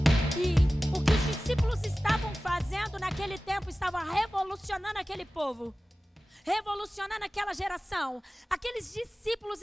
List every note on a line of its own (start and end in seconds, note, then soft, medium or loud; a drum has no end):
0.06 0.16 A1 medium
0.06 kick loud
0.06 snare loud
0.06 closed hi-hat soft
0.19 0.29 D2 medium
0.19 closed hi-hat soft
0.31 closed hi-hat medium
0.44 0.55 D2 medium
0.44 closed hi-hat soft
0.57 0.67 D2 medium
0.57 kick loud
0.57 closed hi-hat soft
0.70 0.80 D2 medium
0.70 closed hi-hat soft
0.82 0.93 D2 medium
0.82 closed hi-hat medium
0.95 1.05 D2 medium
0.95 closed hi-hat soft
1.08 kick loud
1.08 snare loud
1.08 closed hi-hat soft
1.20 1.31 D2 medium
1.20 closed hi-hat soft
1.33 closed hi-hat medium
1.46 1.56 D2 medium
1.46 closed hi-hat soft
1.59 1.69 C2 loud
1.59 kick loud
1.59 closed hi-hat soft
1.71 1.82 G1 medium
1.71 closed hi-hat soft
1.84 1.94 G1 medium
1.84 closed hi-hat medium
1.97 2.07 G1 medium
1.97 closed hi-hat soft
2.09 2.20 C2 medium
2.09 kick loud
2.09 snare loud
2.09 closed hi-hat soft
2.22 2.33 C2 medium
2.22 closed hi-hat soft
2.35 closed hi-hat medium
2.47 2.58 C2 medium
2.47 closed hi-hat soft
2.60 2.71 C2 medium
2.60 kick loud
2.60 closed hi-hat soft
2.73 2.83 C2 medium
2.73 closed hi-hat soft
2.86 2.96 C2 medium
2.86 closed hi-hat medium
2.98 3.09 C2 medium
2.98 closed hi-hat soft
3.11 kick loud
3.11 snare loud
3.11 closed hi-hat soft
3.24 3.34 C2 medium
3.24 closed hi-hat soft
3.37 closed hi-hat medium
3.49 3.60 C2 medium
3.49 closed hi-hat soft
3.62 3.72 F1 loud
3.62 kick loud
3.62 closed hi-hat soft
3.75 3.85 F1 medium
3.75 closed hi-hat soft
3.87 3.98 F1 medium
3.87 closed hi-hat medium
4.00 4.11 F1 medium
4.00 closed hi-hat soft
4.13 4.23 C2 medium
4.13 kick loud
4.13 snare loud
4.13 closed hi-hat soft
4.26 4.36 F1 medium
4.26 closed hi-hat soft
4.38 closed hi-hat medium
4.51 4.61 F1 medium
4.51 closed hi-hat soft
4.64 4.74 F1 medium
4.64 kick loud
4.64 closed hi-hat soft
4.76 4.87 F1 medium
4.76 closed hi-hat soft
4.89 5.00 F1 medium
4.89 closed hi-hat medium
5.02 5.12 F1 medium
5.02 closed hi-hat soft
5.15 5.25 F1 medium
5.15 kick loud
5.15 snare loud
5.15 closed hi-hat soft
5.27 5.38 F1 medium
5.27 closed hi-hat soft
5.40 closed hi-hat medium
5.53 5.63 F1 medium
5.53 closed hi-hat soft
5.65 5.76 A#1 medium
5.65 kick loud
5.65 closed hi-hat medium
5.78 5.89 F2 medium
5.78 closed hi-hat soft
5.91 6.01 F2 medium
5.91 closed hi-hat medium
6.04 6.14 F2 medium
6.04 closed hi-hat soft
6.16 kick loud
6.16 snare loud
6.16 closed hi-hat soft
6.29 6.39 A#1 medium
6.29 closed hi-hat soft
6.42 closed hi-hat medium
6.54 6.65 A#1 medium
6.54 closed hi-hat medium
6.67 6.78 A#1 medium
6.67 kick loud
6.67 closed hi-hat medium
6.80 6.90 A#1 medium
6.80 closed hi-hat soft
6.93 7.03 A#1 medium
6.93 closed hi-hat medium
7.05 7.16 A#1 medium
7.05 kick medium
7.05 closed hi-hat soft
7.18 kick loud
7.18 snare loud
7.18 closed hi-hat soft
7.31 7.41 A#1 medium
7.31 closed hi-hat soft
7.43 closed hi-hat medium
7.56 7.66 A#1 medium
7.56 closed hi-hat medium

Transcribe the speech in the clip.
E o que os discípulos estavam fazendo naquele tempo estava revolucionando aquele povo, revolucionando aquela geração. Aqueles discípulos